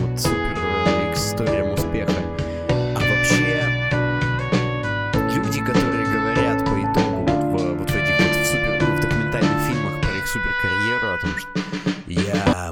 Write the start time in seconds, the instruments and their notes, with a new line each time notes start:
Already playing: fingered electric bass B1, string section D3 F#3 B3 F#4, upright piano D4 F#4 B4 C#5
0.24 fingered electric bass E2, upright piano E3 E4 G#4 B4, string section E3 G#3 G#4, trumpet G#4, kick, closed hi-hat
0.55 fingered electric bass E2, trumpet G#4, closed hi-hat
0.85 fingered electric bass E2, upright piano E4 G#4 D5, snare, closed hi-hat
1.16 fingered electric bass G#2, kick, closed hi-hat
1.46 fingered electric bass E2, upright piano E4 G#4 D5, kick, closed hi-hat
1.77 fingered electric bass E2, upright piano E4 G#4 B4, kick, closed hi-hat
2.07 fingered electric bass E2, upright piano E4 G#4 B4, snare, closed hi-hat
2.39 fingered electric bass E2, kick, closed hi-hat
2.69 fingered electric bass B1, upright piano B2 D4 F#4 B4, string section D3 F#3 B3 F#4, kick, crash
3.00 fingered electric bass B1, trumpet D5, kick, closed hi-hat
3.29 fingered electric bass B1, upright piano D4 F#4 B4, snare, closed hi-hat
3.48 closed hi-hat
3.60 fingered electric bass B1, closed hi-hat
3.91 fingered electric bass B1, upright piano D4 F#4 D5, trumpet B4, kick, closed hi-hat
4.21 fingered electric bass B1, kick, closed hi-hat
4.39 trumpet C#5, closed hi-hat
4.52 fingered electric bass B1, upright piano D4 F#4 B4, snare, closed hi-hat
4.82 fingered electric bass G#1, trumpet B4, closed hi-hat
5.13 fingered electric bass A1, upright piano A2 C#4 A4 B4, string section C#3 A3, trumpet A4, kick, closed hi-hat
5.43 fingered electric bass A1, trumpet A4, closed hi-hat
5.74 fingered electric bass A1, upright piano C#4 A4 B4, snare, closed hi-hat
5.92 closed hi-hat
6.05 fingered electric bass A1, closed hi-hat
6.35 fingered electric bass A1, upright piano C#4 A4 B4, kick, closed hi-hat
6.66 fingered electric bass A1, upright piano B5, kick, closed hi-hat
6.84 upright piano A5
6.96 fingered electric bass A1, upright piano C#4 A4 B4 F#5, snare, closed hi-hat
7.13 upright piano E5
7.27 fingered electric bass D2, upright piano D3 D4 F4 E5 F5, string section D3 F3, kick, snare, closed hi-hat
7.58 closed hi-hat, tambourine
7.88 fingered electric bass D2, trumpet D5, kick, closed hi-hat, tambourine
8.19 fingered electric bass D2, upright piano D4 E4 F4, snare, closed hi-hat, tambourine
8.37 closed hi-hat
8.50 fingered electric bass D2, closed hi-hat, tambourine
8.67 tambourine
8.80 fingered electric bass D2, upright piano D4 E4 F4, trumpet B4, kick, closed hi-hat, tambourine
9.11 fingered electric bass D2, kick, closed hi-hat, tambourine
9.41 fingered electric bass D2, upright piano D4 E4 F4, trumpet A4, snare, closed hi-hat, tambourine
9.72 fingered electric bass D2, trumpet C#5, snare, closed hi-hat, tambourine
9.89 tambourine
10.03 trumpet B4, kick, crash
11.25 snare
11.55 snare
11.72 snare
11.86 snare
12.17 snare
12.33 snare
12.46 fingered electric bass B1, upright piano B2 D4 F#4 B4, clean electric guitar B2 F#3 B3 D4 F#4, string section B4 D5 F#5 D6, kick, crash, tambourine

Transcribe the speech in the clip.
вот супер э, историям успеха, а вообще люди, которые говорят по итогу вот в, вот в этих вот в супер, ну, в документальных фильмах про их супер карьеру о том, что я